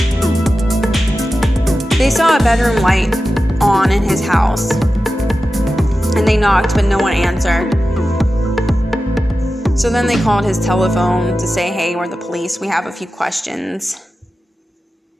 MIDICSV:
0, 0, Header, 1, 5, 480
1, 0, Start_track
1, 0, Key_signature, 0, "minor"
1, 0, Tempo, 483871
1, 457, Time_signature, 4, 2, 24, 8
1, 14448, End_track
2, 0, Start_track
2, 0, Title_t, "Analog synth pad"
2, 0, Program_c, 0, 89
2, 0, Note_on_c, 0, 57, 87
2, 0, Note_on_c, 0, 64, 77
2, 0, Note_on_c, 0, 71, 79
2, 0, Note_on_c, 0, 76, 100
2, 2337, Note_off_c, 0, 57, 0
2, 2337, Note_off_c, 0, 64, 0
2, 2337, Note_off_c, 0, 71, 0
2, 2365, Note_off_c, 0, 76, 0
2, 2380, Note_on_c, 0, 71, 79
2, 2381, Note_on_c, 0, 57, 82
2, 2381, Note_on_c, 0, 64, 82
2, 2381, Note_on_c, 0, 72, 93
2, 10019, Note_off_c, 0, 71, 0
2, 10019, Note_off_c, 0, 72, 0
2, 10020, Note_off_c, 0, 57, 0
2, 10020, Note_off_c, 0, 64, 0
2, 10056, Note_on_c, 0, 57, 84
2, 10056, Note_on_c, 0, 64, 78
2, 10056, Note_on_c, 0, 72, 92
2, 10058, Note_on_c, 0, 71, 79
2, 13691, Note_off_c, 0, 57, 0
2, 13691, Note_off_c, 0, 64, 0
2, 13691, Note_off_c, 0, 72, 0
2, 13692, Note_off_c, 0, 71, 0
2, 14448, End_track
3, 0, Start_track
3, 0, Title_t, "Kalimba"
3, 0, Program_c, 1, 108
3, 218, Note_on_c, 1, 57, 76
3, 335, Note_off_c, 1, 57, 0
3, 458, Note_on_c, 1, 57, 88
3, 581, Note_off_c, 1, 57, 0
3, 699, Note_on_c, 1, 57, 77
3, 815, Note_off_c, 1, 57, 0
3, 938, Note_on_c, 1, 57, 88
3, 1054, Note_off_c, 1, 57, 0
3, 1179, Note_on_c, 1, 60, 98
3, 1295, Note_off_c, 1, 60, 0
3, 1418, Note_on_c, 1, 60, 85
3, 1541, Note_off_c, 1, 60, 0
3, 1659, Note_on_c, 1, 60, 72
3, 1775, Note_off_c, 1, 60, 0
3, 1897, Note_on_c, 1, 67, 84
3, 2014, Note_off_c, 1, 67, 0
3, 2137, Note_on_c, 1, 57, 77
3, 2254, Note_off_c, 1, 57, 0
3, 2379, Note_on_c, 1, 57, 84
3, 2501, Note_off_c, 1, 57, 0
3, 2618, Note_on_c, 1, 57, 73
3, 2734, Note_off_c, 1, 57, 0
3, 2858, Note_on_c, 1, 57, 85
3, 2975, Note_off_c, 1, 57, 0
3, 3099, Note_on_c, 1, 60, 102
3, 3215, Note_off_c, 1, 60, 0
3, 3340, Note_on_c, 1, 60, 78
3, 3462, Note_off_c, 1, 60, 0
3, 3581, Note_on_c, 1, 60, 73
3, 3696, Note_off_c, 1, 60, 0
3, 3821, Note_on_c, 1, 67, 79
3, 3936, Note_off_c, 1, 67, 0
3, 4064, Note_on_c, 1, 57, 74
3, 4177, Note_off_c, 1, 57, 0
3, 4302, Note_on_c, 1, 57, 86
3, 4423, Note_off_c, 1, 57, 0
3, 4540, Note_on_c, 1, 57, 73
3, 4656, Note_off_c, 1, 57, 0
3, 4780, Note_on_c, 1, 57, 83
3, 4896, Note_off_c, 1, 57, 0
3, 5022, Note_on_c, 1, 60, 99
3, 5136, Note_off_c, 1, 60, 0
3, 5262, Note_on_c, 1, 60, 76
3, 5383, Note_off_c, 1, 60, 0
3, 5501, Note_on_c, 1, 60, 75
3, 5616, Note_off_c, 1, 60, 0
3, 5740, Note_on_c, 1, 67, 79
3, 5856, Note_off_c, 1, 67, 0
3, 5979, Note_on_c, 1, 57, 76
3, 6095, Note_off_c, 1, 57, 0
3, 6217, Note_on_c, 1, 57, 86
3, 6340, Note_off_c, 1, 57, 0
3, 6457, Note_on_c, 1, 57, 72
3, 6574, Note_off_c, 1, 57, 0
3, 6697, Note_on_c, 1, 57, 82
3, 6814, Note_off_c, 1, 57, 0
3, 6939, Note_on_c, 1, 60, 93
3, 7055, Note_off_c, 1, 60, 0
3, 7180, Note_on_c, 1, 60, 77
3, 7302, Note_off_c, 1, 60, 0
3, 7420, Note_on_c, 1, 60, 74
3, 7535, Note_off_c, 1, 60, 0
3, 7659, Note_on_c, 1, 67, 75
3, 7775, Note_off_c, 1, 67, 0
3, 7900, Note_on_c, 1, 57, 74
3, 8015, Note_off_c, 1, 57, 0
3, 8141, Note_on_c, 1, 57, 78
3, 8263, Note_off_c, 1, 57, 0
3, 8380, Note_on_c, 1, 57, 69
3, 8495, Note_off_c, 1, 57, 0
3, 8619, Note_on_c, 1, 57, 80
3, 8735, Note_off_c, 1, 57, 0
3, 8857, Note_on_c, 1, 60, 97
3, 8974, Note_off_c, 1, 60, 0
3, 9098, Note_on_c, 1, 60, 74
3, 9221, Note_off_c, 1, 60, 0
3, 9338, Note_on_c, 1, 60, 71
3, 9454, Note_off_c, 1, 60, 0
3, 9579, Note_on_c, 1, 67, 71
3, 9695, Note_off_c, 1, 67, 0
3, 9820, Note_on_c, 1, 57, 71
3, 9935, Note_off_c, 1, 57, 0
3, 10058, Note_on_c, 1, 57, 93
3, 10281, Note_off_c, 1, 57, 0
3, 14448, End_track
4, 0, Start_track
4, 0, Title_t, "Analog synth bass"
4, 0, Program_c, 2, 38
4, 108, Note_on_c, 2, 40, 81
4, 412, Note_off_c, 2, 40, 0
4, 457, Note_on_c, 2, 33, 99
4, 773, Note_off_c, 2, 33, 0
4, 826, Note_on_c, 2, 33, 90
4, 999, Note_off_c, 2, 33, 0
4, 1066, Note_on_c, 2, 33, 93
4, 1148, Note_off_c, 2, 33, 0
4, 1306, Note_on_c, 2, 33, 96
4, 1611, Note_off_c, 2, 33, 0
4, 1655, Note_on_c, 2, 33, 86
4, 1753, Note_off_c, 2, 33, 0
4, 2027, Note_on_c, 2, 45, 86
4, 2109, Note_off_c, 2, 45, 0
4, 2378, Note_on_c, 2, 33, 91
4, 2694, Note_off_c, 2, 33, 0
4, 2747, Note_on_c, 2, 33, 87
4, 2920, Note_off_c, 2, 33, 0
4, 2988, Note_on_c, 2, 33, 92
4, 3069, Note_off_c, 2, 33, 0
4, 3227, Note_on_c, 2, 33, 90
4, 3532, Note_off_c, 2, 33, 0
4, 3579, Note_on_c, 2, 33, 86
4, 3674, Note_off_c, 2, 33, 0
4, 3947, Note_on_c, 2, 40, 83
4, 4252, Note_off_c, 2, 40, 0
4, 4299, Note_on_c, 2, 33, 97
4, 4614, Note_off_c, 2, 33, 0
4, 4667, Note_on_c, 2, 33, 91
4, 4840, Note_off_c, 2, 33, 0
4, 4907, Note_on_c, 2, 33, 90
4, 4988, Note_off_c, 2, 33, 0
4, 5147, Note_on_c, 2, 33, 91
4, 5452, Note_off_c, 2, 33, 0
4, 5498, Note_on_c, 2, 33, 86
4, 5594, Note_off_c, 2, 33, 0
4, 5868, Note_on_c, 2, 40, 78
4, 6172, Note_off_c, 2, 40, 0
4, 6218, Note_on_c, 2, 33, 97
4, 6534, Note_off_c, 2, 33, 0
4, 6587, Note_on_c, 2, 33, 94
4, 6760, Note_off_c, 2, 33, 0
4, 6828, Note_on_c, 2, 33, 89
4, 6909, Note_off_c, 2, 33, 0
4, 7065, Note_on_c, 2, 33, 92
4, 7371, Note_off_c, 2, 33, 0
4, 7416, Note_on_c, 2, 33, 80
4, 7513, Note_off_c, 2, 33, 0
4, 7786, Note_on_c, 2, 40, 77
4, 8091, Note_off_c, 2, 40, 0
4, 8138, Note_on_c, 2, 33, 89
4, 8454, Note_off_c, 2, 33, 0
4, 8507, Note_on_c, 2, 33, 91
4, 8680, Note_off_c, 2, 33, 0
4, 8748, Note_on_c, 2, 33, 91
4, 8829, Note_off_c, 2, 33, 0
4, 8987, Note_on_c, 2, 33, 90
4, 9292, Note_off_c, 2, 33, 0
4, 9338, Note_on_c, 2, 33, 80
4, 9434, Note_off_c, 2, 33, 0
4, 9707, Note_on_c, 2, 40, 79
4, 10012, Note_off_c, 2, 40, 0
4, 10058, Note_on_c, 2, 33, 88
4, 11458, Note_off_c, 2, 33, 0
4, 14448, End_track
5, 0, Start_track
5, 0, Title_t, "Drums"
5, 109, Note_on_c, 9, 62, 51
5, 110, Note_on_c, 9, 42, 34
5, 209, Note_off_c, 9, 62, 0
5, 210, Note_off_c, 9, 42, 0
5, 213, Note_on_c, 9, 63, 63
5, 219, Note_on_c, 9, 46, 80
5, 219, Note_on_c, 9, 47, 99
5, 220, Note_on_c, 9, 82, 91
5, 313, Note_off_c, 9, 63, 0
5, 318, Note_off_c, 9, 46, 0
5, 318, Note_off_c, 9, 47, 0
5, 319, Note_off_c, 9, 82, 0
5, 349, Note_on_c, 9, 42, 32
5, 353, Note_on_c, 9, 82, 49
5, 448, Note_off_c, 9, 42, 0
5, 452, Note_off_c, 9, 82, 0
5, 457, Note_on_c, 9, 36, 113
5, 458, Note_on_c, 9, 42, 74
5, 460, Note_on_c, 9, 82, 40
5, 556, Note_off_c, 9, 36, 0
5, 558, Note_off_c, 9, 42, 0
5, 559, Note_off_c, 9, 82, 0
5, 580, Note_on_c, 9, 62, 55
5, 589, Note_on_c, 9, 42, 35
5, 679, Note_off_c, 9, 62, 0
5, 688, Note_off_c, 9, 42, 0
5, 698, Note_on_c, 9, 46, 92
5, 703, Note_on_c, 9, 82, 98
5, 797, Note_off_c, 9, 46, 0
5, 802, Note_off_c, 9, 82, 0
5, 822, Note_on_c, 9, 63, 91
5, 828, Note_on_c, 9, 37, 81
5, 828, Note_on_c, 9, 42, 35
5, 830, Note_on_c, 9, 82, 52
5, 921, Note_off_c, 9, 63, 0
5, 927, Note_off_c, 9, 37, 0
5, 927, Note_off_c, 9, 42, 0
5, 929, Note_off_c, 9, 82, 0
5, 934, Note_on_c, 9, 82, 36
5, 935, Note_on_c, 9, 62, 43
5, 937, Note_on_c, 9, 36, 117
5, 937, Note_on_c, 9, 63, 65
5, 938, Note_on_c, 9, 39, 106
5, 938, Note_on_c, 9, 42, 74
5, 1033, Note_off_c, 9, 82, 0
5, 1034, Note_off_c, 9, 62, 0
5, 1036, Note_off_c, 9, 36, 0
5, 1036, Note_off_c, 9, 63, 0
5, 1037, Note_off_c, 9, 39, 0
5, 1037, Note_off_c, 9, 42, 0
5, 1064, Note_on_c, 9, 64, 94
5, 1067, Note_on_c, 9, 42, 36
5, 1068, Note_on_c, 9, 63, 85
5, 1164, Note_off_c, 9, 64, 0
5, 1167, Note_off_c, 9, 42, 0
5, 1168, Note_off_c, 9, 63, 0
5, 1177, Note_on_c, 9, 46, 80
5, 1177, Note_on_c, 9, 82, 93
5, 1276, Note_off_c, 9, 46, 0
5, 1277, Note_off_c, 9, 82, 0
5, 1299, Note_on_c, 9, 62, 51
5, 1307, Note_on_c, 9, 42, 51
5, 1309, Note_on_c, 9, 82, 54
5, 1398, Note_off_c, 9, 62, 0
5, 1406, Note_off_c, 9, 42, 0
5, 1409, Note_off_c, 9, 82, 0
5, 1416, Note_on_c, 9, 36, 117
5, 1416, Note_on_c, 9, 37, 86
5, 1416, Note_on_c, 9, 39, 33
5, 1416, Note_on_c, 9, 42, 67
5, 1418, Note_on_c, 9, 82, 40
5, 1515, Note_off_c, 9, 37, 0
5, 1515, Note_off_c, 9, 39, 0
5, 1515, Note_off_c, 9, 42, 0
5, 1516, Note_off_c, 9, 36, 0
5, 1517, Note_off_c, 9, 82, 0
5, 1546, Note_on_c, 9, 36, 60
5, 1547, Note_on_c, 9, 42, 34
5, 1645, Note_off_c, 9, 36, 0
5, 1646, Note_off_c, 9, 42, 0
5, 1654, Note_on_c, 9, 64, 110
5, 1657, Note_on_c, 9, 46, 93
5, 1657, Note_on_c, 9, 47, 86
5, 1657, Note_on_c, 9, 62, 41
5, 1657, Note_on_c, 9, 63, 94
5, 1658, Note_on_c, 9, 82, 88
5, 1753, Note_off_c, 9, 64, 0
5, 1756, Note_off_c, 9, 46, 0
5, 1756, Note_off_c, 9, 47, 0
5, 1756, Note_off_c, 9, 62, 0
5, 1756, Note_off_c, 9, 63, 0
5, 1757, Note_off_c, 9, 82, 0
5, 1787, Note_on_c, 9, 42, 46
5, 1790, Note_on_c, 9, 82, 48
5, 1886, Note_off_c, 9, 42, 0
5, 1889, Note_off_c, 9, 82, 0
5, 1896, Note_on_c, 9, 82, 36
5, 1897, Note_on_c, 9, 36, 121
5, 1897, Note_on_c, 9, 39, 103
5, 1897, Note_on_c, 9, 42, 69
5, 1897, Note_on_c, 9, 47, 80
5, 1995, Note_off_c, 9, 82, 0
5, 1996, Note_off_c, 9, 36, 0
5, 1996, Note_off_c, 9, 39, 0
5, 1996, Note_off_c, 9, 42, 0
5, 1996, Note_off_c, 9, 47, 0
5, 2028, Note_on_c, 9, 42, 35
5, 2029, Note_on_c, 9, 62, 51
5, 2127, Note_off_c, 9, 42, 0
5, 2128, Note_off_c, 9, 62, 0
5, 2139, Note_on_c, 9, 37, 60
5, 2139, Note_on_c, 9, 46, 78
5, 2145, Note_on_c, 9, 82, 93
5, 2238, Note_off_c, 9, 37, 0
5, 2238, Note_off_c, 9, 46, 0
5, 2244, Note_off_c, 9, 82, 0
5, 2270, Note_on_c, 9, 37, 73
5, 2270, Note_on_c, 9, 42, 33
5, 2270, Note_on_c, 9, 47, 80
5, 2271, Note_on_c, 9, 82, 51
5, 2369, Note_off_c, 9, 37, 0
5, 2369, Note_off_c, 9, 42, 0
5, 2369, Note_off_c, 9, 47, 0
5, 2370, Note_off_c, 9, 82, 0
5, 2378, Note_on_c, 9, 36, 116
5, 2380, Note_on_c, 9, 49, 93
5, 2383, Note_on_c, 9, 82, 40
5, 2477, Note_off_c, 9, 36, 0
5, 2479, Note_off_c, 9, 49, 0
5, 2483, Note_off_c, 9, 82, 0
5, 2513, Note_on_c, 9, 62, 51
5, 2612, Note_off_c, 9, 62, 0
5, 2618, Note_on_c, 9, 82, 91
5, 2717, Note_off_c, 9, 82, 0
5, 2743, Note_on_c, 9, 64, 101
5, 2747, Note_on_c, 9, 63, 95
5, 2750, Note_on_c, 9, 37, 80
5, 2752, Note_on_c, 9, 82, 49
5, 2843, Note_off_c, 9, 64, 0
5, 2846, Note_off_c, 9, 63, 0
5, 2849, Note_off_c, 9, 37, 0
5, 2851, Note_off_c, 9, 82, 0
5, 2858, Note_on_c, 9, 36, 122
5, 2858, Note_on_c, 9, 62, 40
5, 2863, Note_on_c, 9, 82, 35
5, 2957, Note_off_c, 9, 62, 0
5, 2958, Note_off_c, 9, 36, 0
5, 2962, Note_off_c, 9, 82, 0
5, 2983, Note_on_c, 9, 63, 93
5, 3082, Note_off_c, 9, 63, 0
5, 3099, Note_on_c, 9, 37, 90
5, 3104, Note_on_c, 9, 82, 86
5, 3199, Note_off_c, 9, 37, 0
5, 3203, Note_off_c, 9, 82, 0
5, 3223, Note_on_c, 9, 82, 48
5, 3230, Note_on_c, 9, 62, 54
5, 3322, Note_off_c, 9, 82, 0
5, 3329, Note_off_c, 9, 62, 0
5, 3338, Note_on_c, 9, 36, 118
5, 3339, Note_on_c, 9, 82, 37
5, 3340, Note_on_c, 9, 37, 85
5, 3437, Note_off_c, 9, 36, 0
5, 3438, Note_off_c, 9, 82, 0
5, 3439, Note_off_c, 9, 37, 0
5, 3468, Note_on_c, 9, 36, 58
5, 3567, Note_off_c, 9, 36, 0
5, 3575, Note_on_c, 9, 63, 88
5, 3577, Note_on_c, 9, 64, 111
5, 3585, Note_on_c, 9, 62, 42
5, 3585, Note_on_c, 9, 82, 94
5, 3675, Note_off_c, 9, 63, 0
5, 3676, Note_off_c, 9, 64, 0
5, 3684, Note_off_c, 9, 62, 0
5, 3684, Note_off_c, 9, 82, 0
5, 3710, Note_on_c, 9, 47, 73
5, 3710, Note_on_c, 9, 82, 47
5, 3809, Note_off_c, 9, 47, 0
5, 3809, Note_off_c, 9, 82, 0
5, 3818, Note_on_c, 9, 36, 112
5, 3822, Note_on_c, 9, 82, 38
5, 3917, Note_off_c, 9, 36, 0
5, 3921, Note_off_c, 9, 82, 0
5, 3949, Note_on_c, 9, 62, 51
5, 4049, Note_off_c, 9, 62, 0
5, 4052, Note_on_c, 9, 64, 106
5, 4058, Note_on_c, 9, 82, 99
5, 4060, Note_on_c, 9, 47, 84
5, 4151, Note_off_c, 9, 64, 0
5, 4157, Note_off_c, 9, 82, 0
5, 4159, Note_off_c, 9, 47, 0
5, 4178, Note_on_c, 9, 82, 52
5, 4277, Note_off_c, 9, 82, 0
5, 4296, Note_on_c, 9, 82, 40
5, 4298, Note_on_c, 9, 36, 116
5, 4396, Note_off_c, 9, 82, 0
5, 4398, Note_off_c, 9, 36, 0
5, 4435, Note_on_c, 9, 62, 49
5, 4534, Note_off_c, 9, 62, 0
5, 4536, Note_on_c, 9, 82, 100
5, 4635, Note_off_c, 9, 82, 0
5, 4664, Note_on_c, 9, 63, 94
5, 4665, Note_on_c, 9, 64, 104
5, 4667, Note_on_c, 9, 82, 53
5, 4669, Note_on_c, 9, 37, 85
5, 4763, Note_off_c, 9, 63, 0
5, 4765, Note_off_c, 9, 64, 0
5, 4766, Note_off_c, 9, 82, 0
5, 4768, Note_off_c, 9, 37, 0
5, 4773, Note_on_c, 9, 82, 38
5, 4778, Note_on_c, 9, 36, 119
5, 4872, Note_off_c, 9, 82, 0
5, 4877, Note_off_c, 9, 36, 0
5, 4911, Note_on_c, 9, 63, 92
5, 5010, Note_off_c, 9, 63, 0
5, 5017, Note_on_c, 9, 82, 101
5, 5019, Note_on_c, 9, 37, 94
5, 5117, Note_off_c, 9, 82, 0
5, 5118, Note_off_c, 9, 37, 0
5, 5144, Note_on_c, 9, 82, 52
5, 5158, Note_on_c, 9, 62, 48
5, 5243, Note_off_c, 9, 82, 0
5, 5255, Note_on_c, 9, 64, 85
5, 5256, Note_on_c, 9, 82, 43
5, 5257, Note_off_c, 9, 62, 0
5, 5258, Note_on_c, 9, 36, 121
5, 5259, Note_on_c, 9, 37, 89
5, 5355, Note_off_c, 9, 64, 0
5, 5355, Note_off_c, 9, 82, 0
5, 5357, Note_off_c, 9, 36, 0
5, 5358, Note_off_c, 9, 37, 0
5, 5388, Note_on_c, 9, 36, 60
5, 5487, Note_off_c, 9, 36, 0
5, 5493, Note_on_c, 9, 62, 38
5, 5493, Note_on_c, 9, 82, 99
5, 5494, Note_on_c, 9, 63, 92
5, 5592, Note_off_c, 9, 62, 0
5, 5592, Note_off_c, 9, 82, 0
5, 5593, Note_off_c, 9, 63, 0
5, 5624, Note_on_c, 9, 64, 113
5, 5626, Note_on_c, 9, 82, 54
5, 5723, Note_off_c, 9, 64, 0
5, 5725, Note_off_c, 9, 82, 0
5, 5738, Note_on_c, 9, 36, 119
5, 5739, Note_on_c, 9, 47, 74
5, 5741, Note_on_c, 9, 82, 39
5, 5744, Note_on_c, 9, 64, 110
5, 5837, Note_off_c, 9, 36, 0
5, 5838, Note_off_c, 9, 47, 0
5, 5841, Note_off_c, 9, 82, 0
5, 5843, Note_off_c, 9, 64, 0
5, 5866, Note_on_c, 9, 62, 56
5, 5965, Note_off_c, 9, 62, 0
5, 5980, Note_on_c, 9, 82, 97
5, 6079, Note_off_c, 9, 82, 0
5, 6109, Note_on_c, 9, 47, 71
5, 6113, Note_on_c, 9, 82, 52
5, 6208, Note_off_c, 9, 47, 0
5, 6212, Note_off_c, 9, 82, 0
5, 6218, Note_on_c, 9, 36, 118
5, 6318, Note_off_c, 9, 36, 0
5, 6588, Note_on_c, 9, 37, 85
5, 6687, Note_off_c, 9, 37, 0
5, 6698, Note_on_c, 9, 36, 120
5, 6797, Note_off_c, 9, 36, 0
5, 6939, Note_on_c, 9, 37, 92
5, 7038, Note_off_c, 9, 37, 0
5, 7178, Note_on_c, 9, 36, 117
5, 7179, Note_on_c, 9, 37, 91
5, 7277, Note_off_c, 9, 36, 0
5, 7279, Note_off_c, 9, 37, 0
5, 7307, Note_on_c, 9, 36, 60
5, 7407, Note_off_c, 9, 36, 0
5, 7549, Note_on_c, 9, 47, 74
5, 7649, Note_off_c, 9, 47, 0
5, 7658, Note_on_c, 9, 36, 113
5, 7757, Note_off_c, 9, 36, 0
5, 7899, Note_on_c, 9, 47, 88
5, 7998, Note_off_c, 9, 47, 0
5, 8137, Note_on_c, 9, 36, 117
5, 8237, Note_off_c, 9, 36, 0
5, 8509, Note_on_c, 9, 37, 82
5, 8608, Note_off_c, 9, 37, 0
5, 8617, Note_on_c, 9, 36, 118
5, 8717, Note_off_c, 9, 36, 0
5, 8859, Note_on_c, 9, 37, 87
5, 8958, Note_off_c, 9, 37, 0
5, 9097, Note_on_c, 9, 36, 115
5, 9098, Note_on_c, 9, 37, 88
5, 9196, Note_off_c, 9, 36, 0
5, 9197, Note_off_c, 9, 37, 0
5, 9227, Note_on_c, 9, 36, 57
5, 9326, Note_off_c, 9, 36, 0
5, 9577, Note_on_c, 9, 36, 115
5, 9577, Note_on_c, 9, 47, 77
5, 9676, Note_off_c, 9, 36, 0
5, 9676, Note_off_c, 9, 47, 0
5, 9948, Note_on_c, 9, 47, 70
5, 10047, Note_off_c, 9, 47, 0
5, 10056, Note_on_c, 9, 38, 96
5, 10056, Note_on_c, 9, 39, 82
5, 10056, Note_on_c, 9, 43, 95
5, 10155, Note_off_c, 9, 38, 0
5, 10155, Note_off_c, 9, 39, 0
5, 10155, Note_off_c, 9, 43, 0
5, 14448, End_track
0, 0, End_of_file